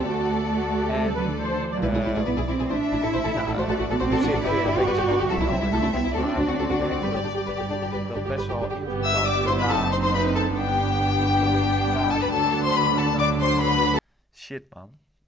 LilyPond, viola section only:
\new Staff \with { instrumentName = "Viola section" } { \time 4/4 \key g \major \tempo 4 = 137 << { fis'4 fis'8. g'16 a'8 b'8 c''8. d''16 | e'16 e'16 e'16 e'16 e'16 e'16 e'16 e'16 e'16 r16 e'16 e'16 e'16 e'16 e'16 e'16 | fis'16 fis'16 fis'16 fis'16 fis'16 fis'16 fis'16 fis'16 g'16 r16 g'16 g'16 g'16 g'16 g'16 g'16 | e'16 e'16 e'16 e'16 e'16 e'16 e'16 e'16 fis'16 r16 fis'16 fis'16 fis'16 fis'16 fis'16 fis'16 |
g'16 g'16 g'16 g'16 g'16 g'16 g'16 g'16 g'16 r16 g'16 g'16 g'16 g'16 g'16 g'16 | b4 b4 c'2 | b1 | fis2 fis2 | } \\ { r1 | r1 | r1 | r1 |
r1 | g'4 g'8 e'8 dis'2 | d'1 | d'2 d'2 | } >> }